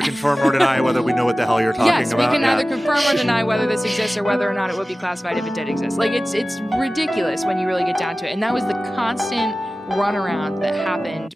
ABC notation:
X:1
M:4/4
L:1/16
Q:1/4=85
K:Edor
V:1 name="Grand piano"
[A,A]2 [Cc]4 [Ff]2 [Ff]2 [Ee]2 [Dd] [Ee]3 | [Dd] [Dd]3 [B,B]4 [B,B]6 [A,A]2- | [A,A]2 [Cc]4 [Ff]2 [Ee]2 [Ff]2 [Ff] [Gg]3 | [Ff] [Ff]3 [Gg] [Aa]3 [Gg] [Gg]3 [Dd] [Ee]3 |]
V:2 name="Grand piano" clef=bass
z4 [A,,E,C]6 [A,,E,C]2 z4 | z2 [B,,F,D]6 z8 | [F,,C,A,]6 z8 z2 | [G,,G,B,]8- [G,,G,B,]2 [G,,G,B,]2 z2 [A,,E,C]2 |]